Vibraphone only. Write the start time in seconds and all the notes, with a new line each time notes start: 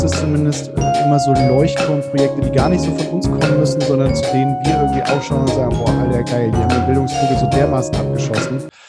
0.16 D#5
0.81 F5
1.40 C#5
2.64 D#5
3.38 C#5
3.45 C5
4.09 C#5
4.28 F#5
4.69 F#5
5.10 A#5
5.74 G#5
6.56 F#5
7.14 F5
7.55 D#5